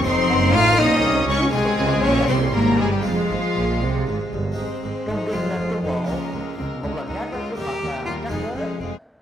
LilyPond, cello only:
\new Staff \with { instrumentName = "Cello" } { \time 6/8 \key f \minor \tempo 4. = 81 c'4 f'8 ees'4 des'8 | aes4 des'8 c'8 bes8 aes16 g16 | f2~ f8 r8 | \key aes \major c'4 ees'8 f'4 ees'8 |
des'4 c'8 des'8 ees'8 f'8 | g'4 f'8 ees'8 des'8 c'8 | }